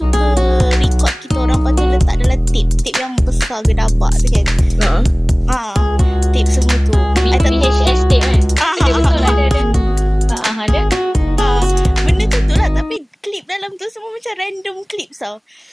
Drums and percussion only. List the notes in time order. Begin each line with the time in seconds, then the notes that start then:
0.13 closed hi-hat
0.37 closed hi-hat
0.60 kick, closed hi-hat
0.72 clap
0.84 kick, closed hi-hat
0.91 closed hi-hat
0.99 closed hi-hat
1.07 clap, closed hi-hat
1.30 kick, closed hi-hat
1.54 kick, closed hi-hat
1.77 closed hi-hat
2.01 kick, closed hi-hat
2.24 kick, closed hi-hat
2.47 closed hi-hat
2.71 closed hi-hat
2.79 closed hi-hat
2.87 closed hi-hat
2.95 clap, closed hi-hat
3.18 kick, closed hi-hat
3.41 clap, closed hi-hat
3.65 kick, closed hi-hat
3.88 closed hi-hat
4.12 closed hi-hat, open hi-hat
4.20 closed hi-hat
4.27 closed hi-hat
4.35 kick, closed hi-hat
4.47 clap
4.59 kick, closed hi-hat
4.70 closed hi-hat
4.82 clap, closed hi-hat
5.05 kick, closed hi-hat
5.29 kick, closed hi-hat
5.52 closed hi-hat
5.76 kick, closed hi-hat
5.99 kick, closed hi-hat
6.23 closed hi-hat
6.46 closed hi-hat
6.54 closed hi-hat
6.62 closed hi-hat
6.70 clap, closed hi-hat
6.93 kick, closed hi-hat
7.16 clap, closed hi-hat
7.40 kick, closed hi-hat
7.63 closed hi-hat
7.87 closed hi-hat
8.10 kick, closed hi-hat
8.22 clap
8.34 kick, closed hi-hat
8.42 closed hi-hat
8.49 closed hi-hat
8.57 clap, closed hi-hat
8.81 kick, closed hi-hat
9.04 kick, closed hi-hat
9.28 closed hi-hat
9.51 kick, closed hi-hat
9.74 kick, closed hi-hat
9.98 closed hi-hat
10.21 closed hi-hat
10.29 closed hi-hat
10.37 closed hi-hat
10.45 clap, closed hi-hat
10.68 kick, closed hi-hat
10.91 clap, closed hi-hat
11.15 kick, closed hi-hat
11.38 closed hi-hat
11.62 closed hi-hat, open hi-hat
11.69 closed hi-hat
11.77 closed hi-hat
11.85 kick, closed hi-hat
11.97 clap
12.09 kick, closed hi-hat
12.20 closed hi-hat
12.32 clap, closed hi-hat
12.56 kick, closed hi-hat